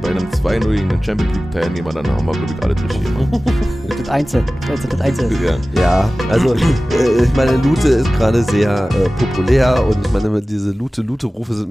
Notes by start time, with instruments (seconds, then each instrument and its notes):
Already playing: double bass G#1
0.04 synth keys C#3 F#3 G#3 F#4, shaker
0.19 shaker
0.33 double bass C#2, kick, cross-stick, shaker
0.48 synth keys C#3 F#3 G#3 F#4, shaker
0.61 double bass F#1, kick, cross-stick, shaker
0.76 synth keys C#3 F#3 G#3 F#4, shaker
0.90 double bass G#1, kick, cross-stick
1.05 shaker
1.19 double bass D#2, synth keys D#3 F#3 A#3 F#4, kick, shaker
1.34 shaker
1.62 synth keys D#3 F#3 A#3 F#4, cross-stick, shaker
1.76 shaker
1.91 shaker
2.04 double bass F#2, synth keys D#3 F#3 A#3 F#4, kick, cross-stick, shaker
2.19 shaker
2.33 synth keys D#3 F#3 A#3 F#4, shaker
2.48 shaker
2.62 double bass F#2, kick, cross-stick, shaker
2.76 synth keys D#3 F#3 A#3 F#4, shaker
2.90 double bass A#1, cross-stick, shaker
3.05 synth keys D#3 F#3 A#3 F#4, shaker
3.19 double bass C#2
3.34 shaker
3.47 double bass C#2, synth keys C#3 G#3 A#3 F4, kick, shaker
3.62 shaker
3.91 synth keys C#3 G#3 A#3 F4, cross-stick, shaker
4.05 shaker
4.19 shaker
4.33 double bass D#2, synth keys C#3 G#3 A#3 F4, kick
4.47 cross-stick, shaker
4.62 synth keys C#3 G#3 A#3 F4, shaker
4.76 shaker
4.91 double bass F2, cross-stick, shaker
5.05 synth keys C#3 G#3 A#3 F4, shaker
5.19 double bass A#1, cross-stick, shaker
5.34 synth keys C#3 G#3 A#3 F4, shaker
5.47 double bass C#2, cross-stick, shaker
5.63 shaker
5.76 double bass B1, synth keys D#3 F#3 B3 F#4, horn section F#3 F#4, analog synth pad D#4 F#4 B4 F#5, kick, crash, high agogo, shaker
5.91 shaker
6.19 synth keys D#3 F#3 B3 F#4, horn section A#3 A#4, cross-stick, high agogo, shaker
6.33 shaker
6.48 shaker
6.62 double bass C#2, synth keys D#3 F#3 B3 F#4, horn section G#3 G#4, kick, cross-stick, mid tom, open hi-hat, high agogo, shaker
6.76 shaker
6.90 synth keys D#3 F#3 B3 F#4, horn section G#3 G#4, shaker
7.05 high agogo, shaker
7.19 double bass D#2, kick, cross-stick, shaker
7.34 synth keys D#3 F#3 B3 F#4, horn section F#3 F#4, shaker
7.47 double bass A#1, horn section A#3 A#4, cross-stick, high agogo, low woodblock, shaker
7.63 synth keys D#3 F#3 B3 F#4, shaker
7.76 double bass B1, horn section G#3 G#4, open hi-hat
7.91 shaker
8.05 double bass F#1, synth keys C#3 F#3 G#3 F#4, analog synth pad C#4 F#4 G#4, kick, high agogo, shaker
8.20 shaker
8.48 synth keys C#3 F#3 G#3 F#4, cross-stick, high agogo, shaker
8.62 shaker
8.76 shaker
8.90 double bass G#1, synth keys C#3 F#3 G#3 F#4, kick, mid tom, open hi-hat, high agogo, shaker
9.04 cross-stick, shaker
9.19 synth keys C#3 F#3 G#3 F#4, shaker
9.34 high agogo, shaker
9.48 double bass C#2, kick, cross-stick, shaker
9.62 synth keys C#3 F#3 G#3 F#4, shaker
9.76 double bass F#1, kick, cross-stick, high agogo, low woodblock, shaker
9.92 shaker
10.04 double bass G#1, kick, cross-stick, open hi-hat
10.20 shaker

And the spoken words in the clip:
bei einem 2-0 gegen einen Champions League-Teilnehmer, dann haben wir, glaube ich, alles richtig gemacht. Das Einzel. Das das Einzel. ja. Ja, also äh, ich meine, Lute ist gerade sehr äh, populär und ich meine, diese Lute-Lute-Rufe sind